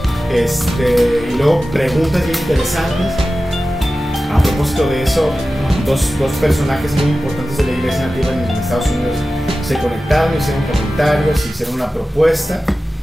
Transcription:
<<
  \new Staff \with { instrumentName = "Clean electric guitar" } { \time 4/4 \key bes \lydian \tempo 4 = 95 d''2. r4 | c''8 e''4 f''8 a''8 g''4 f''8 | e''8 d''4 r2 r8 | c''8 e''4 f''8 f''4. g''8~ |
g''2. r4 | }
  \new Staff \with { instrumentName = "Tonewheel organ" } { \time 4/4 \key bes \lydian r1 | <c' f' a' c''>2 <d' f' a' d''>2 | <d' e' g' c''>4. <d' f' bes' d''>2~ <d' f' bes' d''>8 | <c' f' a' c''>2 <d' f' a' d''>2 |
<d' e' g' c''>2 r2 | }
  \new Staff \with { instrumentName = "Steel-string acoustic guitar" } { \time 4/4 \key bes \lydian <bes, d f bes d' bes'>4 <f bes d' bes'>8 <f bes d' bes'>8 <f bes d' bes'>4 <f bes d' bes'>8 <f bes d' bes'>8 | <f c' f' a'>8 <c' f' a'>8 <f c' f' a'>4 <d f d' f' a'>4 <f d' f' a'>8 <d' f' a'>8 | <c g d' e' g'>8 <d' e' g'>8 <g d' e' g'>8 <d f bes d' bes'>4. <f bes d' bes'>8 <bes d' bes'>8 | <f c' f' a'>8 <c' f' a'>8 <f c' f' a'>4 <d f d' f' a'>4 <f d' f' a'>4 |
<c g d' e' g'>8 <d' e' g'>8 <g d' e' g'>8 <d' e' g'>8 r2 | }
  \new Staff \with { instrumentName = "Overdriven electric guitar" } { \clef bass \time 4/4 \key bes \lydian <bes, d bes>8 <bes, d>8 <bes, d>8 <bes, d bes>8 <bes, d>8 <bes, d>8 <bes, d>8 <bes, d bes>8 | <f, c f a c' f'>2 <d a d' f'>2 | <c e g c' e'>4. <d bes d' f'>2~ <d bes d' f'>8 | <f, c f a c' f'>2 <d a d' f'>2 |
<c e g c' e'>2 r2 | }
  \new Staff \with { instrumentName = "Fingered electric bass" } { \clef bass \time 4/4 \key bes \lydian bes,,2 r2 | f,,4 f,,4 d,2 | c,4 c,8 d,2 r8 | f,4 f,4 d,2 |
c,4 c,8 c,8 r2 | }
  \new DrumStaff \with { instrumentName = "Drums" } \drummode { \time 4/4 <hh bd>8 hh8 <hh sn>8 hh8 hh8 hh8 r4 | <cymc bd>8 hh8 <hh bd sn>8 hh8 <hh bd>8 hh8 <hh sn>8 hh8 | <hh bd>8 hh8 <hh bd sn>8 <hh bd>8 hh8 hh8 <hh sn>8 hh8 | <hh bd>8 hh8 <hh bd sn>8 hh8 <hh bd>8 hh8 <hh sn>8 hh8 |
<hh bd>8 hh8 <hh bd sn>8 hh8 <cymc bd>4 r4 | }
>>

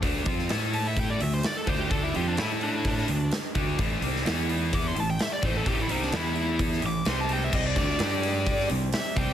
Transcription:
<<
  \new Staff \with { instrumentName = "Lead electric guitar" } { \time 4/4 \key a \minor \tempo 4 = 128 r4. a''16 e''16 g''16 d''16 e''16 c''16 d''16 a'16 c''16 g'16 | a'16 e'16 g'16 d'16 e'16 r16 d'8 d'4 r4 | r2 d'''16 c'''16 a''16 g''16 e''16 d''16 c''16 a'16 | g'16 e'16 dis'16 d'16 e'4 r8 d'''8 c'''16 a''16 g''16 e''16 |
dis''16 d''16 d''2 r8 e''8 g''8 | }
  \new Staff \with { instrumentName = "Tonewheel organ" } { \time 4/4 \key a \minor r1 | r1 | r1 | r1 |
<c' g' d''>4 <g d' a'>4. <c' g' d''>4. | }
  \new Staff \with { instrumentName = "Distorted electric guitar" } { \time 4/4 \key a \minor <d a d'>8 <f c' f'>8 <a e' a'>4. <d a>8 r8 <d a d'>8 | <d a d'>8 <f c' f'>8 <a e' a'>4. <d a>8 r8 <d a d'>8 | <a, e a>8 <c g c'>8 <e b e'>4. <a, e>8 r8 <a, e a>8 | <a, e a>8 <c g c'>8 <e b e'>4. <a, e>8 <c g c'>4 |
<c g c'>8 <d a d'>8 <g d' g'>4. <c g>8 r8 <c g c'>8 | }
  \new Staff \with { instrumentName = "Distorted electric guitar" } { \time 4/4 \key a \minor <d a d'>8 <f c' f'>8 <a e' a'>4. <d a>8 r8 <d a d'>8 | <d a d'>8 <f c' f'>8 <a e' a'>4. <d a>8 r8 <d a d'>8 | <a, e a>8 <c g c'>8 <e b e'>4. <a, e>8 r8 <a, e a>8 | <a, e a>8 <c g c'>8 <e b e'>4. <a, e>8 <c g c'>4 |
<c g c'>8 <d a d'>8 <g d' g'>4. <c g>8 r8 <c g c'>8 | }
  \new Staff \with { instrumentName = "Fingered electric bass" } { \clef bass \time 4/4 \key a \minor d,8 f,8 a,4. d,8 r8 d,8 | d,8 f,8 a,4. d,8 r8 d,8 | a,,8 c,8 e,4. a,,8 r8 a,,8 | a,,8 c,8 e,4. a,,8 c,4 |
c,8 d,8 g,4. c,8 r8 c,8 | }
  \new DrumStaff \with { instrumentName = "Drums" } \drummode { \time 4/4 <hho bd>8 <hho bd>16 sn16 <hho sn>8 hho8 <hho bd>8 hho8 <hho sn>8 <hho bd>8 | <hho bd>8 hho8 <hho sn>8 hho8 <hho bd>16 sn16 hho8 <hho sn>8 <hho bd>8 | <hho bd>8 hho16 sn16 <hho sn>8 hho8 <hho bd>8 hho8 <hho sn>8 <hho bd>8 | <hho bd>8 hho16 sn16 <hho sn>8 hho8 <hho bd>16 sn16 hho8 <hho sn>8 hho8 |
<cymc bd>8 <hho bd>16 sn16 <hho sn>8 hho8 <hho bd>16 sn16 hho8 <hho sn>8 <hho bd>8 | }
>>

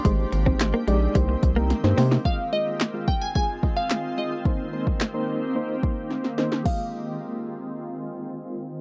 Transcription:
<<
  \new Staff \with { instrumentName = "Synth pluck" } { \time 4/4 \key f \minor \tempo 4 = 109 c'''2.~ c'''8 r8 | f''8 ees''4 g''16 aes''16 aes''8. f''8. ees''8~ | ees''2. r4 | f''1 | }
  \new Staff \with { instrumentName = "Synth keys" } { \time 4/4 \key f \minor <aes ees' g' c''>8 r16 <aes ees' g' c''>8 r16 <aes ees' g' d''>8 <bes ees' g' c''>8 r16 <bes ees' g' bes'>16 r16 <bes ees' g' c''>8 r16 | <aes f' ees''>16 r16 <aes f' ees''>8 r16 <aes f' f''>8 r16 <aes f' aes'>16 r16 <aes f' ees''>8. r16 <aes f' ees''>16 r16 | <bes ees' c''>16 r16 <bes ees' c''>8 r16 <bes ees' c''>8 r16 <bes ees' c''>16 r16 <bes ees' c''>8. r16 <bes ees' c''>16 r16 | <aes f' ees''>1 | }
  \new Staff \with { instrumentName = "Ambient pad" } { \time 4/4 \key f \minor << { g'1 | <aes f'>1 | <bes g'>1 | <ees aes c' f'>1 | } \\ { <ees c'>1 | <ees c'>1~ | <ees c'>1 | r1 | } >> }
  \new Staff \with { instrumentName = "Clean electric guitar" } { \time 4/4 \key f \minor aes16 r8 c'16 r16 bes16 aes16 r16 g16 r8 bes16 r8 c'16 ees'16 | r1 | r1 | r1 | }
  \new Staff \with { instrumentName = "Analog synth bass" } { \clef bass \time 4/4 \key f \minor aes,,8 aes,,4 bes,,8 c,8 c,8. g,16 c8 | r1 | r1 | r1 | }
  \new DrumStaff \with { instrumentName = "Drums" } \drummode { \time 4/4 <hh bd>8 hh16 bd16 <hc hh sn>8 hh8 <hh bd>8 <hh bd>8 <hh sn>16 sn16 <hho sn>16 sn16 | bd4 <hc sn>8 bd8 bd8 bd8 <hc sn>4 | bd8. bd16 <hc sn>4 r8 bd8 sn16 sn16 sn16 sn16 | <cymc bd>4 r4 r4 r4 | }
>>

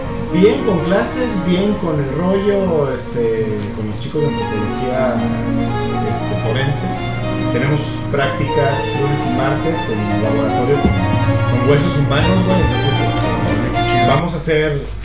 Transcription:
<<
  \new Staff \with { instrumentName = "Violin section" } { \time 4/4 \key bes \minor \tempo 4 = 119 ees''16 des''16 r16 bes'16 ees''16 des''16 ees''16 ees''16 r16 f''16 f''16 ees''16 ees''16 ees''16 des''16 ees''16 | des''16 c''16 r16 bes'16 des''16 c''16 des''16 des''16 r16 des''16 des''16 c''16 des''16 des''16 c''16 des''16 | bes''8 aes''8 ges''8 f''8 ees''8 des''16 f''16 aes''8 ges''16 f''16 | ees''8 aes''8 ges''8 f''8 ees''4. r8 |
c'''8 bes''8 a''8 ges''8 f''8 ees''16 f''16 a''8 f''16 ees''16 | des''8 ges''8 f''8 ees''8 des''4. r8 | \key bes \major bes''8 a''8 g''8 f''8 ees''8 d''8 f''8. bes''16 | }
  \new Staff \with { instrumentName = "Violin section" } { \time 4/4 \key bes \minor bes'2 aes'4 a'8 c''8 | bes'2.~ bes'8 r8 | bes'8 aes'8 ges'8 f'8 ees'8 des'16 f'16 aes'8 ges'16 f'16 | ees'8 aes'8 ges'8 f'8 ees'4. r8 |
c''8 bes'8 a'8 ges'8 f'8 ees'16 f'16 a'8 f'16 ees'16 | des'8 ges'8 f'8 ees'8 des'4. r8 | \key bes \major bes'8 a'8 g'8 f'8 ees'8 d'8 f'8. bes'16 | }
  \new Staff \with { instrumentName = "Viola section" } { \time 4/4 \key bes \minor << { bes8 ees'8 ges'8 f'8 ees'8 des'8 c'4 | c'4 bes2 r4 | des'1 | c'1 |
ees'1 | des'1 | \key bes \major d'1 | } \\ { r1 | r1 | bes1 | ges1 |
f1~ | f1 | f1 | } >> }
  \new Staff \with { instrumentName = "Cello section" } { \clef bass \time 4/4 \key bes \minor ges,16 ges,16 r16 ges,16 ges,16 ges,16 ges,16 ges,16 r16 f,16 f,16 f,16 f,16 f,16 f,16 f,16 | bes,16 bes,16 r16 bes,16 f,8 bes,8 des8 c8 bes,8 des8 | bes,1~ | bes,1 |
a,1 | bes,1~ | \key bes \major bes,1 | }
  \new Staff \with { instrumentName = "Double bass section" } { \clef bass \time 4/4 \key bes \minor ges,,16 r8. ges,,16 r16 ges,,16 r8. f,,16 r16 f,,16 r16 f,,16 r16 | bes,,16 r8. bes,,16 r16 bes,,16 r8. bes,,16 r16 bes,,16 r16 bes,,16 r16 | bes,,1~ | bes,,1 |
a,,1 | bes,,1~ | \key bes \major bes,,1 | }
>>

